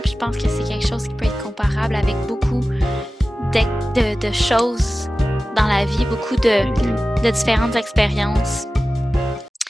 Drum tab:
HH |x-xxx-oxxxoxxxo-|x-xxx-oxxxxxxxo-|x-xxx-oxxxxxxxo-|
SD |----r-------r---|--r-r-------r---|--r-r-------r---|
BD |o-o-o-o-o-o-o-o-|o-o-o-o-o-o-o-o-|o-o-o-o-o-o-o-o-|